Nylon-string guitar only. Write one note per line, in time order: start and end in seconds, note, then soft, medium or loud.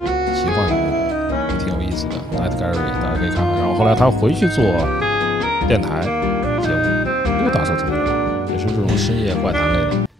0.00 0.66 C#3 soft
0.00 0.23 A#3 medium
0.00 0.24 C4 medium
0.00 0.24 F4 medium
0.27 0.65 A#3 medium
0.27 0.65 C4 medium
0.27 0.65 F4 medium
0.68 1.48 C#3 medium
0.68 1.09 F#3 soft
0.68 1.09 B3 soft
0.68 1.09 E4 medium
1.29 1.88 E3 medium
1.29 1.88 A#3 medium
1.29 1.88 D#4 medium
1.49 2.30 F#2 soft
1.91 2.18 E3 medium
1.91 2.18 A#3 medium
1.91 2.18 D#4 medium
2.32 3.12 B2 soft
2.32 2.91 F3 medium
2.32 2.91 A#3 medium
2.32 2.91 D#4 soft
2.95 3.53 F3 soft
2.95 3.53 A#3 medium
2.95 3.53 D#4 medium
3.15 3.95 F#2 soft
3.56 3.94 F3 medium
3.56 3.94 A#3 soft
3.56 3.94 D#4 medium
3.98 4.77 G#2 soft
3.98 4.38 F#3 soft
3.98 4.38 B3 medium
3.98 4.38 D#4 medium
4.58 5.17 F3 medium
4.58 5.17 B3 soft
4.58 5.17 D#4 medium
4.79 5.59 C#3 soft
5.21 5.47 F3 medium
5.21 5.46 B3 medium
5.21 5.47 D#4 medium
5.61 6.41 D#3 soft
5.61 6.02 G3 medium
5.61 6.02 D4 medium
5.61 6.02 F4 medium
6.22 6.80 G3 medium
6.22 6.81 D4 medium
6.22 6.81 F4 medium
6.43 7.23 A#2 medium
6.84 7.10 G3 medium
6.84 7.11 D4 soft
6.84 7.11 F4 medium
7.25 8.05 D#3 soft
7.25 7.83 G3 medium
7.25 7.83 D4 medium
7.25 7.83 F4 medium
7.87 8.45 G#3 medium
7.87 8.45 D4 medium
7.87 8.45 F#4 medium
8.08 8.87 A#2 soft
8.48 8.86 G#3 medium
8.48 8.86 D4 medium
8.48 8.86 F#4 medium
8.89 9.69 D#3 medium
8.89 9.26 G3 medium
8.89 9.27 D4 soft
8.89 9.27 F4 medium
9.30 9.71 G3 soft
9.30 9.71 D4 soft
9.30 9.71 F4 medium
9.70 10.06 A#2 soft
9.91 10.06 G3 medium
9.91 10.06 D4 medium
9.91 10.06 F4 medium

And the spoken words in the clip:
奇幻的那种，也挺有意思的。Night Gallery 大家可以看看。然后后来他回去做电台节目，又大受成功，也是这种嗯深夜怪谈类的